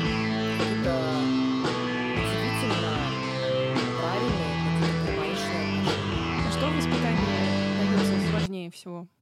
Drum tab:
HH |o---o---o---o---|o---o---o---o---|o---o---o---o---|o---o---o---o---|
SD |----o-------o---|----o--o----o--o|----o--o----o---|----o--o----o-oo|
BD |o-----o---------|o-----o---------|o-----o-------o-|o-----o---------|